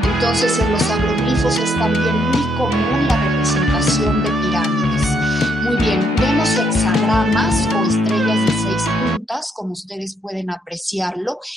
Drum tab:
RD |x-x-x-x-x-x-x-x-|x-x-x-x-x-x-x-x-|x-x-x-x-x-x-x-x-|
SD |----o-------o---|---oo-------o-oo|----o-------o--o|
BD |o--o-o-o--------|o--o-o----o---o-|o--o-o-o--------|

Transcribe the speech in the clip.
Entonces, en los agroglifos es también muy común la representación de pirámides. Muy bien, vemos hexagramas o estrellas de seis puntas, como ustedes pueden apreciarlo.